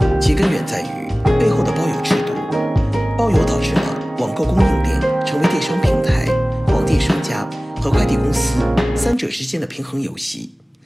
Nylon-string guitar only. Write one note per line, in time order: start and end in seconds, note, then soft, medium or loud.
0.02 0.39 G4 medium
1.27 1.64 G#4 loud
1.69 2.06 A#4 medium
2.10 2.32 G#4 medium
2.36 2.50 G#4 medium
2.52 2.89 A#4 medium
2.94 3.31 A#4 medium
3.36 4.56 G#4 medium
4.60 4.97 A#4 medium
5.02 5.39 C5 medium
5.44 5.66 A#4 medium
5.69 5.83 A#4 medium
5.86 6.23 C5 medium
6.28 6.64 C5 medium
6.69 7.06 G4 medium
7.94 8.31 G#4 medium
8.36 8.73 A#4 medium
8.77 8.99 G#4 medium
9.02 9.14 G#4 medium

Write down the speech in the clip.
其根源在于背后的包邮制度。包邮导致了网购供应链成为电商平台、网店商家和快递公司三者之间的平衡游戏，